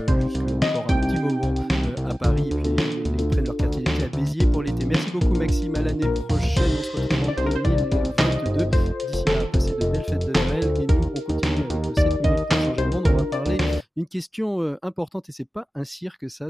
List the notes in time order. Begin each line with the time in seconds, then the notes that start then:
0.08 C2 C4 D#4 G4 C5, kick, closed hi-hat
0.21 closed hi-hat
0.35 C2, closed hi-hat
0.48 closed hi-hat
0.62 D#5, snare, closed hi-hat
0.75 closed hi-hat
0.89 C2 C4 D#4 G4 G5, kick, closed hi-hat
1.02 C4 D#4 G4, closed hi-hat
1.16 closed hi-hat
1.30 closed hi-hat
1.43 C2, closed hi-hat
1.56 closed hi-hat
1.70 C2, snare, closed hi-hat
1.83 closed hi-hat
1.97 C2, closed hi-hat
2.11 closed hi-hat
2.24 D2 D4 F4 A4, kick, closed hi-hat
2.37 closed hi-hat
2.51 D2, closed hi-hat
2.64 D4 F4 A4, closed hi-hat
2.78 snare, closed hi-hat
2.92 closed hi-hat
3.05 D2, closed hi-hat
3.19 D4 F4 A4, closed hi-hat
3.32 kick, closed hi-hat
3.46 closed hi-hat
3.59 D2, kick, closed hi-hat
3.73 closed hi-hat
3.86 D2, snare, closed hi-hat
4.00 closed hi-hat
4.13 D2, closed hi-hat
4.27 closed hi-hat
4.40 A#1 D4 F4 A#4, kick, closed hi-hat
4.54 closed hi-hat
4.67 A#1, closed hi-hat
4.81 closed hi-hat
4.94 snare, closed hi-hat
5.08 closed hi-hat
5.21 A#1 D4 F4 A#4, kick, closed hi-hat
5.35 D4 F4 A#4, closed hi-hat
5.48 kick, closed hi-hat
5.62 closed hi-hat
5.75 A#1, closed hi-hat
5.89 closed hi-hat
6.02 A#1 A#4 A#5, closed hi-hat, high tom
6.16 closed hi-hat
6.29 A#1 F5, mid tom, open hi-hat
6.43 closed hi-hat, floor tom
6.56 C2 D#4 G4 C5, kick, closed hi-hat, crash
6.70 closed hi-hat
6.84 closed hi-hat
6.97 C2 D#4 G4 A#4, closed hi-hat
7.10 C2, snare, closed hi-hat
7.24 closed hi-hat
7.28 D5
7.37 C2 D#4 G4 C5, closed hi-hat
7.46 A#4
7.51 closed hi-hat
7.55 C5
7.65 C2 D#4 G4 C5 D5, kick, closed hi-hat
7.78 closed hi-hat
7.92 C2, kick, closed hi-hat
8.05 closed hi-hat
8.18 C2 D#4 G4 C5 D#5, snare, clap, closed hi-hat
8.32 closed hi-hat
8.46 G1 D#4 G4 C5, closed hi-hat
8.59 closed hi-hat
8.73 F1 F4 A4 C5, kick, closed hi-hat
8.86 closed hi-hat
9.00 closed hi-hat
9.13 F1 F4 A4 C5, closed hi-hat
9.27 F1 A4, snare, closed hi-hat
9.40 closed hi-hat
9.54 F1 F4 A4 C5, kick, closed hi-hat
9.67 closed hi-hat
9.81 F1 F4 A4 D#5, closed hi-hat
9.94 closed hi-hat
10.08 F1, closed hi-hat
10.21 closed hi-hat
10.35 F1 F4 A4 C5, snare, clap, closed hi-hat
10.48 closed hi-hat
10.62 D2 F4 A4 C5, closed hi-hat
10.76 closed hi-hat
10.89 D#2 D#4 G4 A#4, kick, closed hi-hat
11.02 closed hi-hat
11.16 closed hi-hat
11.29 D#2 D#4 G4 A#4, closed hi-hat
11.43 D#2, snare, closed hi-hat
11.57 closed hi-hat
11.70 D#2 D#4 G4 A#4, closed hi-hat
11.84 closed hi-hat
11.97 D#2 D#4 G4 A#4 D5, kick, closed hi-hat
12.11 closed hi-hat
12.24 D#2 D#5, kick, closed hi-hat
12.37 closed hi-hat
12.51 D#2 D#4 G4 A#4, snare, clap, closed hi-hat
12.65 closed hi-hat
12.78 C2 D#4 G4 A#4 C5, closed hi-hat
12.92 closed hi-hat
13.05 D2 D4 F4 A#4, kick, closed hi-hat
13.19 closed hi-hat
13.32 D5, closed hi-hat
13.46 D2 D4 F4 A#4, closed hi-hat
13.59 D2, snare, closed hi-hat
13.73 closed hi-hat